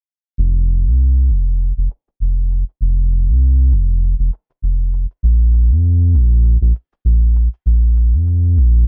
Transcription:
0.38 F1, cabasa
0.69 cabasa
0.86 C2, cabasa
0.99 cabasa
1.17 cabasa
1.29 F1, cabasa
1.47 cabasa
1.60 cabasa
1.77 F1, cabasa
1.91 cabasa
2.08 cabasa
2.20 F1, cabasa
2.51 cabasa
2.69 cabasa
2.81 F1, cabasa
3.12 cabasa
3.28 C2, cabasa
3.42 cabasa
3.59 cabasa
3.72 F1, cabasa
3.89 cabasa
4.03 cabasa
4.19 F1, cabasa
4.33 cabasa
4.50 cabasa
4.62 F1, cabasa
4.93 cabasa
5.11 cabasa
5.23 A#1, cabasa
5.54 cabasa
5.70 F2, cabasa
5.84 cabasa
6.02 cabasa
6.14 A#1, cabasa
6.32 cabasa
6.45 cabasa
6.62 A#1, cabasa
6.75 cabasa
6.93 cabasa
7.05 A#1, cabasa
7.36 cabasa
7.53 cabasa
7.66 A#1, cabasa
7.96 cabasa
8.13 F2, cabasa
8.27 cabasa
8.44 cabasa
8.57 A#1, cabasa
8.75 cabasa

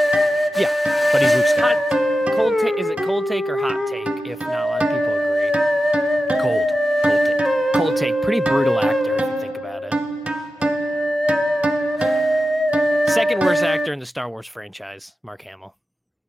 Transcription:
Already playing: D4 G4 D5
0.13 G4
0.54 D5
0.85 D#4
1.24 D4
1.58 D#4
1.91 D4 C5
2.26 G4
2.62 G#4
2.97 G4
3.69 D#4
4.06 D4
4.41 D#4
4.46 D#5
4.80 D4
4.86 D5
5.54 D#4
5.93 D4
6.30 C4
6.35 D#5
6.72 D5
7.04 D4
7.39 D#4
7.46 C5
7.74 D4
7.83 C5
8.46 D#4
8.82 D4
9.19 C4
9.92 D4
10.26 D#4
10.61 D4 D5
11.29 D#4
11.63 D4
11.98 C4 D#5
12.69 D5
12.73 D4
13.07 D#4
13.41 D4 D5

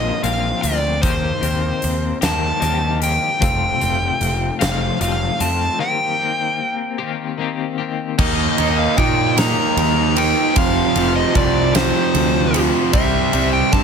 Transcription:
Already playing: A#1 A#2 F3 A#3 C4 F4 D#5
0.23 A#1 F3 A#3 C4 F4 F5, closed hi-hat
0.62 D2 A#3 C4 F4 D5, closed hi-hat
1.02 D#2 D#3 A#3 C4 G4 C5, kick, closed hi-hat
1.41 D#2 A#3 C4 G4, closed hi-hat
1.82 D#2, closed hi-hat
2.21 D#2 D#3 A#3 C4 G4 A5, snare, closed hi-hat
2.60 D#2 D#3 A#3 C4 G4, closed hi-hat
3.00 A#3 C4 G4 G5, closed hi-hat
3.39 F1 F2 C3 F3 A3 C4 F4 G5, kick, closed hi-hat
3.80 F1 F3 A3 C4 F4, closed hi-hat
4.21 F1, closed hi-hat
4.59 F1 F2 C3 F3 A3 C4 F4 F5, snare, closed hi-hat
4.99 F1 F3 A3 C4 F4 F5, closed hi-hat
5.39 F2 F3 A3 C4 F4 A5, closed hi-hat
5.79 D#3 A#3 C4 G4 G5
6.19 A#3 C4 G4
6.98 D#3 A#3 C4 G4
7.38 D#3 A#3 C4 G4
7.78 A#3 C4 G4
8.18 D#2 D#3 A#3 D#4 D#5, kick, crash
8.58 D#2 D#3 A#3 D#4, ride
8.79 F5
8.96 A#2 D#3 A#3 D#4 G5, kick, ride
9.36 D#3 A#3 D#4 A#5, snare, ride
9.77 D#2 A#5, ride
10.16 D#3 A#3 D#4 G5, ride
10.54 F1 F2 C3 F3 F5, kick, ride
10.94 F1 F2 C3 F3, ride
11.16 D#5
11.33 C2 F2 C3 F3 D5, kick, ride
11.73 F2 C3 F3 C5, snare, ride
12.14 D2, ride
12.53 F2 C3 F3, ride
12.93 C2 C3 G3 C4 E5, kick, ride
13.32 C2 C3 G3 C4, ride
13.53 G5
13.72 G2 C3 G3 C4 A5, kick, ride

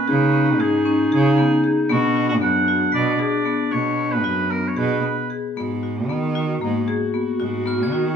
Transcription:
Already playing: B4 A#6 B6
0.08 C#3 D#4 G#4
0.34 C#4
0.60 G#2 G#4
0.86 C#4
1.12 C#3 G#4
1.38 B3
1.64 G#4
1.90 B2 B3 D4 F#4
2.16 F#4
2.29 F#4
2.41 F#2 B3 F#5
2.68 F#4
2.92 B2 B3 D5 B6
3.19 G#4 D5
3.45 B3
3.71 B2 F#4 C#5
3.98 B3
4.12 B4
4.24 F#2 F#4
4.50 B3 A#4
4.68 C#5
4.76 B2 G#4 B4
5.04 B3
5.30 G#4
5.56 G#2 B3 F#4
5.83 F#4
6.09 D#3 B3
6.35 F#4
6.61 G#2 A#3
6.88 G#4
7.14 B3
7.40 G#2 F#4
7.66 B3 F6
7.83 G#6
7.92 D#3 F#4

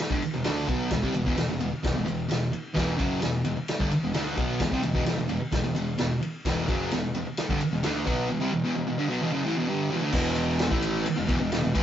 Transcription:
0.00 snare
0.10 G1 G2 D3, kick
0.22 ride, tambourine
0.34 E1 E2 B2
0.44 D2 D3 A3 D4, snare, ride, tambourine
0.68 B1 B2 F#3 B3, kick, ride, tambourine
0.91 E1 E2 B2, kick, snare, ride, tambourine
1.02 C2 C3 G3, kick
1.14 E1 E2 B2, ride, tambourine
1.25 E1 E2 B2, kick
1.36 E1 E2 B2, snare, ride, tambourine
1.49 E1 E2 B2
1.59 E2 B2, ride, tambourine
1.63 E1
1.72 muted distorted electric guitar stroke, muted picked electric bass stroke
1.83 E1 E2 B2, kick, snare, ride, tambourine
1.95 E1 E2 B2
2.05 E1 E2 B2, ride, tambourine
2.29 E1 E2 B2, snare, ride, tambourine
2.52 muted distorted electric guitar stroke, muted picked electric bass stroke, ride, tambourine
2.74 E1 E2 B2 E3, kick, snare, ride, tambourine
2.98 F#1 F#2 C#3 F#3, kick, ride, tambourine
3.21 E1 E2 B2, snare, ride, tambourine
3.45 E1 E2 B2, ride, tambourine
3.56 muted distorted electric guitar stroke
3.68 snare, ride, tambourine
3.79 G1 G2 D3, kick
3.91 ride, tambourine
4.03 E1 E2 B2
4.13 D2 D3 A3 D4, snare, ride, tambourine
4.37 B1 B2 F#3 B3, kick, ride, tambourine
4.60 E1 E2 B2, kick, snare, ride, tambourine
4.71 C2 C3 G3, kick
4.83 E1 E2 B2, ride, tambourine
4.94 E1 E2 B2, kick
5.05 E1 E2 B2, snare, ride, tambourine
5.17 E1 E2 B2
5.29 E1 E2 B2, ride, tambourine
5.40 muted distorted electric guitar stroke, muted picked electric bass stroke
5.52 E1 E2 B2, kick, snare, ride, tambourine
5.63 E1 E2 B2
5.75 E1 E2 B2, ride, tambourine
5.98 E1 E2 B2, snare, ride, tambourine
6.21 muted distorted electric guitar stroke, muted picked electric bass stroke, ride, tambourine
6.45 E1 E2 B2 E3, kick, snare, ride, tambourine
6.68 F#1 F#2 C#3 F#3, kick, ride, tambourine
6.91 E1 E2 B2, snare, ride, tambourine
7.14 E1 E2 B2, ride, tambourine
7.26 muted distorted electric guitar stroke, muted picked electric bass stroke
7.37 snare, ride
7.49 G1 G2 D3, kick
7.59 ride, tambourine
7.72 E1 E2 B2
7.83 D2 D3 A3 D4, snare, ride, tambourine
8.06 B1 B2 F#3 B3, kick, ride, tambourine
8.29 E2 B2
8.40 C3 G3
8.52 E2 B2
8.64 E2 B2
8.75 E2 B2
8.87 E2 B2
8.98 G2 D3
9.08 B2 F#3
9.21 E2 B2
9.32 F#2 C#3
9.44 A2 E3
9.56 E2 B2
9.68 G2 D3 G3
9.91 E2 B2
10.02 D3 A3
10.12 E1 E2 B2 E3, kick, crash
10.36 ride
10.59 snare, ride
10.71 A1 A2 E3 A3, kick
10.82 ride
11.05 muted distorted electric guitar stroke, muted picked electric bass stroke, ride
11.16 E1 E2 B2
11.27 E1 E2 B2, kick, ride
11.40 E1 E2 B2
11.52 E1 E2 B2, snare, ride
11.62 E1 E2 B2
11.74 A1 A2 E3, kick, ride

